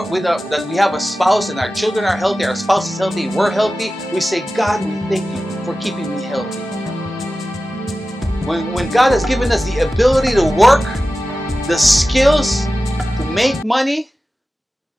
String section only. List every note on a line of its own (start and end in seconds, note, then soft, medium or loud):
0.00 8.18 G3 medium
0.00 2.73 D4 medium
0.00 2.74 G4 medium
2.76 8.18 C4 medium
2.76 8.18 E4 medium
2.76 5.46 A4 medium
5.49 8.19 G4 medium
8.22 13.63 D3 medium
8.22 13.63 G4 medium
8.22 13.63 A4 medium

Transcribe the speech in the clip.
with our, that we have a spouse and our children are healthy, our spouse is healthy, we're healthy, we say, God, we thank you for keeping me healthy. When, when God has given us the ability to work, the skills to make money,